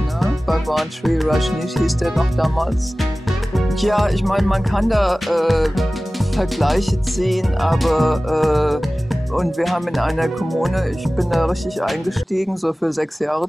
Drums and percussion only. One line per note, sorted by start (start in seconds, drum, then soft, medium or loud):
0.09 mid tom loud
0.09 shaker loud
0.22 finger snap medium
0.22 kick loud
0.22 cross-stick loud
0.22 low conga medium
0.22 shaker medium
0.37 shaker soft
0.49 kick loud
0.49 high conga medium
0.49 shaker soft
0.65 shaker medium
0.77 clap loud
0.77 high conga medium
0.77 shaker medium
0.93 shaker medium
1.05 finger snap medium
1.05 cross-stick loud
1.05 high conga medium
1.05 shaker medium
1.20 finger snap medium
1.20 cross-stick loud
1.20 shaker loud
1.33 kick loud
1.33 low conga medium
1.33 shaker medium
1.48 high conga medium
1.48 shaker medium
1.61 open hi-hat medium
1.61 shaker medium
1.76 finger snap medium
1.76 cross-stick medium
1.76 high conga medium
1.76 shaker medium
1.88 mid tom loud
1.88 low conga medium
1.88 shaker medium
2.04 high conga medium
2.04 shaker medium
2.16 kick loud
2.16 shaker medium
2.31 mid tom loud
2.31 shaker loud
2.44 finger snap medium
2.44 kick loud
2.44 cross-stick loud
2.44 low conga medium
2.44 shaker medium
2.59 shaker medium
2.72 kick loud
2.72 high conga medium
2.72 shaker medium
2.87 shaker loud
2.99 kick loud
2.99 clap loud
2.99 high conga medium
2.99 shaker medium
3.15 shaker medium
3.27 finger snap medium
3.27 cross-stick loud
3.27 high conga medium
3.27 shaker medium
3.43 finger snap medium
3.43 cross-stick loud
3.43 shaker medium
3.55 kick loud
3.55 low conga medium
3.55 shaker medium
3.70 high conga medium
3.70 shaker medium
3.83 open hi-hat medium
3.83 shaker medium
3.98 finger snap medium
3.98 kick medium
3.98 cross-stick medium
3.98 high conga medium
3.98 shaker loud
4.10 mid tom medium
4.10 low conga medium
4.10 shaker medium
4.26 high conga medium
4.26 shaker medium
4.38 finger snap medium
4.38 kick loud
4.38 cross-stick medium
4.38 shaker medium
4.53 mid tom loud
4.53 shaker loud
4.66 finger snap medium
4.66 kick loud
4.66 cross-stick loud
4.66 low conga medium
4.66 shaker medium
4.82 shaker soft
4.94 kick loud
4.94 high conga medium
4.94 shaker medium
5.09 shaker loud
5.22 clap loud
5.22 high conga medium
5.22 shaker medium
5.37 shaker medium
5.50 finger snap medium
5.50 cross-stick medium
5.50 high conga medium
5.50 shaker medium
5.65 finger snap medium
5.65 cross-stick medium
5.65 shaker loud
5.77 kick loud
5.77 snare medium
5.77 low conga medium
5.77 shaker medium
5.93 snare medium
5.93 high conga medium
5.93 shaker medium
6.06 open hi-hat medium
6.06 shaker soft
6.14 snare medium
6.21 high conga medium
6.21 shaker medium
6.33 snare medium
6.33 low conga medium
6.33 shaker medium
6.48 snare medium
6.48 high conga medium
6.48 shaker medium
6.61 low conga medium
6.61 shaker medium
6.70 snare medium
6.76 shaker loud
6.88 kick loud
6.88 mid tom loud
6.88 low conga medium
6.88 shaker medium
7.04 snare medium
7.04 shaker soft
7.16 high conga medium
7.16 shaker medium
7.25 mid tom loud
7.31 shaker loud
7.44 kick loud
7.44 floor tom medium
7.44 high conga medium
7.44 shaker medium
7.59 floor tom loud
7.59 shaker medium
7.72 high conga medium
7.72 shaker medium
7.81 snare loud
7.87 shaker loud
7.99 low conga medium
7.99 shaker medium
8.15 high conga medium
8.15 shaker medium
8.28 shaker medium
8.43 finger snap medium
8.43 cross-stick medium
8.43 high conga medium
8.43 shaker medium
8.55 mid tom medium
8.55 low conga medium
8.55 shaker medium
8.70 high conga soft
8.70 shaker medium
8.83 finger snap medium
8.83 cross-stick medium
8.83 low conga medium
8.83 shaker medium
8.98 mid tom loud
8.98 shaker loud
9.11 finger snap medium
9.11 cross-stick medium
9.11 low conga medium
9.11 shaker medium
9.26 shaker soft
9.38 high conga medium
9.38 shaker medium
9.54 shaker medium
9.66 clap loud
9.66 high conga medium
9.66 shaker medium
9.82 shaker medium
9.94 finger snap medium
9.94 cross-stick medium
9.94 high conga medium
9.94 shaker medium
10.09 finger snap medium
10.09 cross-stick medium
10.09 shaker medium
10.22 low conga medium
10.22 shaker medium
10.37 high conga medium
10.37 shaker medium
10.50 shaker soft
10.65 finger snap medium
10.65 cross-stick medium
10.65 high conga medium
10.65 shaker medium
10.77 mid tom medium
10.77 low conga medium
10.77 shaker medium
10.93 high conga medium
10.93 shaker medium
11.05 low conga medium
11.05 shaker medium
11.20 mid tom loud
11.20 shaker medium
11.33 finger snap medium
11.33 cross-stick medium
11.33 low conga medium
11.33 shaker medium
11.48 shaker soft
11.60 high conga medium
11.60 shaker medium
11.76 shaker medium
11.88 clap loud
11.88 high conga medium
11.88 shaker medium
12.04 shaker medium
12.16 finger snap medium
12.16 cross-stick medium
12.16 high conga medium
12.16 shaker medium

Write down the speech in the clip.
Ne? Bhagwan Sri Rajneesh hieß der noch damals. Ja, ich meine, man kann da äh, Vergleiche ziehen, aber äh, und wir haben in einer Kommune, ich bin da richtig eingestiegen, so für sechs Jahre